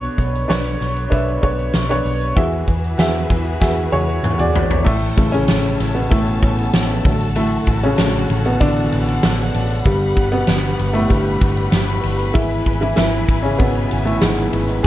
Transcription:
Already playing: upright piano B2 D4 B4 C#5, string section D3 B3 C#5
0.04 closed hi-hat
0.18 picked electric bass B1, kick, closed hi-hat
0.35 closed hi-hat
0.48 picked electric bass B1, upright piano D4 B4 C#5, snare, closed hi-hat
0.66 closed hi-hat
0.80 picked electric bass B1, snare, closed hi-hat
0.96 closed hi-hat
1.10 picked electric bass B1, upright piano D4 B4 E5, kick, closed hi-hat
1.42 picked electric bass B1, upright piano D4 B4 C#5, kick, closed hi-hat
1.59 closed hi-hat
1.74 picked electric bass B1, snare, closed hi-hat
1.89 upright piano D4 B4 C#5, closed hi-hat
2.05 picked electric bass B1, open hi-hat
2.21 closed hi-hat
2.36 picked electric bass E2, string section E3 E4 F#4 G#4 B4, upright piano E3 F#4 G#4 E5, kick, closed hi-hat
2.53 closed hi-hat
2.68 picked electric bass E2, kick, closed hi-hat
2.84 closed hi-hat
2.98 picked electric bass E2, upright piano F#4 G#4 E5, snare, closed hi-hat
3.30 picked electric bass E2, kick, closed hi-hat
3.46 closed hi-hat
3.60 picked electric bass E2, upright piano F#4 G#4 E5, kick, snare
3.91 picked electric bass E2, upright piano F#4 G#4 C#5, high tom
4.23 picked electric bass E2, mid tom
4.38 upright piano F#4 G#4 D5, mid tom
4.55 picked electric bass E2, floor tom
4.71 floor tom
4.84 picked electric bass A1, upright piano A2 A3, string section E4 A4 C#5 A5, kick, crash
5.16 picked electric bass A1, upright piano C#3 E3 A3, kick, ride
5.32 upright piano C#3 C#4, ride
5.48 picked electric bass A1, snare, ride
5.80 picked electric bass A1, snare, ride
5.95 upright piano B2 B3, ride
6.10 picked electric bass A1, upright piano A2 A3, kick, ride
6.27 ride
6.42 picked electric bass A1, kick, ride
6.58 ride
6.73 picked electric bass A1, snare, ride
7.04 picked electric bass A1, upright piano D3 F#3 A3, string section F#4 F#5, kick, open hi-hat, ride
7.20 ride
7.35 upright piano A2 A3, hi-hat pedal, ride
7.67 picked electric bass A1, kick, ride
7.83 upright piano C#3 C#4, ride
7.98 picked electric bass A1, upright piano D3 F#3 A3, snare, ride
8.30 picked electric bass A1, ride
8.45 upright piano B2 B3, ride
8.60 picked electric bass A1, upright piano D3 D4, kick, ride
8.76 ride
8.92 picked electric bass A1, ride
9.08 ride
9.23 picked electric bass A1, snare, ride
9.39 ride
9.54 picked electric bass A1, open hi-hat, ride
9.70 ride
9.85 picked electric bass G1, upright piano G2 D3 G3 B3, string section G4 B4 B5, kick, hi-hat pedal, ride
10.01 ride
10.17 picked electric bass G1, kick, ride
10.32 upright piano B2 B3, ride
10.47 picked electric bass G1, snare, ride
10.79 picked electric bass G1, ride
10.93 upright piano A2 A3, ride
11.09 picked electric bass G1, upright piano G2 D3 G3 B3, kick, ride
11.41 picked electric bass G1, kick, ride
11.57 ride
11.72 picked electric bass G1, snare, ride
11.88 ride
12.03 picked electric bass G1, open hi-hat, ride
12.19 ride
12.34 picked electric bass G#1, upright piano E3 G#3 B3 E4, string section E4 G#5, kick, hi-hat pedal, ride
12.51 ride
12.66 picked electric bass G#1, kick, ride
12.81 upright piano E3 E4, ride
12.96 picked electric bass G#1, upright piano E3 E4, snare, ride
13.29 picked electric bass G#1, kick, ride
13.43 upright piano C#3 C#4, ride
13.59 picked electric bass G#1, upright piano B2 B3, kick, ride
13.75 ride
13.91 picked electric bass G#1, ride
14.05 upright piano A2 A3, ride
14.21 picked electric bass G#1, upright piano G#2 G#3, snare, ride
14.38 ride
14.53 picked electric bass G#1, ride
14.69 ride

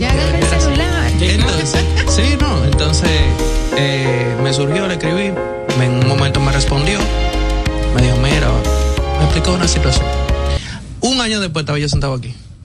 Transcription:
Already playing: upright piano C#3 F4 G#4 C5 C#5
0.09 sub bass C#2, violin section C#4 C#5, upright piano F4 G#4 C5, kick, ride
0.26 ride
0.42 sub bass C#2, upright piano F4 G#4 C#5, snare, ride
0.59 ride
0.75 sub bass D#2, upright piano D#3 D#4 G4 A#4, kick, open hi-hat, ride
0.92 ride
1.08 hi-hat pedal, ride
1.25 snare
1.41 upright piano D#4 G4 A#4, kick, ride
1.58 ride
1.74 sub bass D#2, upright piano D#4 G4 A#4, snare, ride
1.90 ride
2.07 sub bass D#2, upright piano D#4 G4 C#5, ride
2.24 ride
2.39 sub bass D#2, upright piano D#4 G4 C5, kick, ride
2.72 sub bass D#2, upright piano D#4 G4 A#4, kick, ride
2.90 ride
3.05 sub bass D#2, upright piano D#4 G4 A#4, snare, ride
3.38 sub bass D#1, upright piano D#4 G4 A#4, open hi-hat, ride
3.55 ride
3.71 upright piano F4 G#4 C5
4.04 upright piano F4 G#4 A#4
4.38 upright piano F4 G#4 C5
4.70 upright piano F4 G#4 D#5
5.04 upright piano F4 G#4 C5
5.36 upright piano F4 G#4 C5
5.68 upright piano F4 G#4 C5, snare
6.02 upright piano F4 G#4 C5, mid tom
6.18 floor tom
6.34 sub bass G#1, upright piano G#2 D#4 G#4 C5, violin section G#4 G#5, kick, crash
6.51 snare, ride
6.67 upright piano D#4 G#4 C5, violin section G4 G5, kick, ride
6.84 ride
7.00 sub bass G#1, upright piano D#4 G#4 C5, violin section F4 F5, snare, ride
7.33 sub bass G1, upright piano D#4 G#4 C5, ride
7.50 ride
7.66 sub bass G#1, upright piano D#4 G#4 C5, violin section D#4 D#5, kick, ride
7.83 ride
7.98 sub bass G#1, upright piano D#4 G#4 C5, violin section D#4 D#5, kick, ride
8.15 ride
8.31 sub bass G#1, upright piano D#4 G#4 C5, snare, ride
8.48 ride
8.64 sub bass C2, upright piano D#4 G#4 D#5, open hi-hat, ride
8.81 ride
8.97 sub bass C#2, upright piano C#3 F4 G#4 C#5, violin section G4 G5, kick, hi-hat pedal, ride
9.14 ride
9.30 upright piano F4 G#4 D#5, violin section F4 F5, kick, ride
9.47 ride
9.62 sub bass C#2, upright piano F4 G#4 C5, violin section F4 F5, snare, ride
9.95 sub bass C2, upright piano F4 G#4 C#5, kick, ride
10.13 ride
10.28 sub bass C#2, violin section D#4 D#5, upright piano F4 G#4 C#5, kick, ride
10.46 ride

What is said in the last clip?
Ya agarra el celular. Entonces, sí, no, entonces eh, me surgió, le escribí, en un momento me respondió Me dijo, mira, me explicó una situación. Un año después estaba yo sentado aquí.